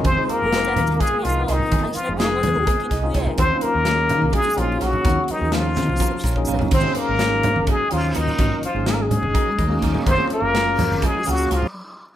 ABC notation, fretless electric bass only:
X:1
M:7/8
L:1/16
Q:1/4=126
K:Fphr
V:1 name="Fretless electric bass" clef=bass
F,,, z2 F,,,3 F,, E,, z2 C,,2 C,, z | F,,, z2 F,,,3 F,, E,, z2 C,,2 C,, z | E,, z2 E,,3 E, D,, z2 B,,,2 B,,, z | E,, z2 E,,3 E, D,, z2 B,,,2 B,,, z |
A,,, z2 A,,,3 A,, G,,, z2 E,,2 E,, z | A,,, z2 A,,,3 A,, G,,, z2 E,,2 E,, z | G,,, z2 G,,,3 G,, F,,, z2 D,,2 D,, z |]